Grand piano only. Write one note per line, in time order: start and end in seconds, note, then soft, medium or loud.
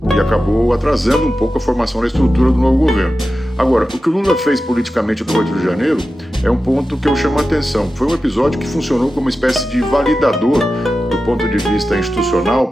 0.02 2.13 E3 soft
0.02 2.14 A3 soft
0.02 2.15 C#4 soft
0.06 2.15 F#4 soft
2.14 4.24 D#3 soft
2.14 4.24 B3 soft
2.14 4.24 C4 soft
2.14 4.25 A4 soft
5.28 8.44 E3 soft
5.28 7.01 B3 soft
5.28 8.42 D#4 soft
5.28 8.42 G#4 soft
7.03 8.41 B3 soft
7.03 8.44 C#4 soft
7.03 8.45 E4 soft
8.43 10.52 F3 soft
8.43 10.54 B3 soft
8.43 10.54 D#4 soft
8.43 10.53 G#4 soft
10.53 12.60 F3 soft
10.53 12.60 A#3 soft
10.53 12.60 D4 soft
10.53 12.60 G#4 medium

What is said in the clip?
e acabou atrasando um pouco a formação da estrutura do novo governo. Agora, o que o Lula fez politicamente do 8 de janeiro é um ponto que eu chamo a atenção. Foi um episódio que funcionou como uma espécie de validador do ponto de vista institucional